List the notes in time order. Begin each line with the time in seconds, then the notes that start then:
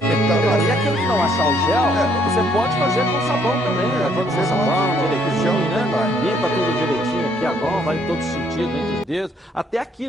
Already playing: A2 C#4 G#4 E5
0.12 A3 C#5
0.35 G#3
0.56 E3
0.78 G#3
0.97 F#2 F#3 F#4 A#5
1.22 A#3
1.43 C#4
1.62 E4
1.82 C#4 G#5
2.05 A#3
2.25 F#3
2.46 A#3
2.64 B2 D#3 F#5
2.86 F#3
3.06 B3 D#5
3.26 D#4 E5
3.47 B3 D#5
3.67 F#3
3.87 D#3
4.08 F#3 E5
4.28 C#3 E3 A4 F#5
4.50 A3
4.69 C#4
4.90 E4
5.11 C#4 E5
5.31 A3
5.51 E3
5.71 A3
5.85 E5
5.91 B2 A3 D#5
6.13 B3
6.35 D#4
6.56 F#4
6.77 D#4
6.99 B3
7.19 A3 C#5
7.43 B3
7.65 E2 E3 G#4 C#5
7.89 G#3
8.11 B3
8.34 E4
8.58 B3 G#4 B4
8.82 G#3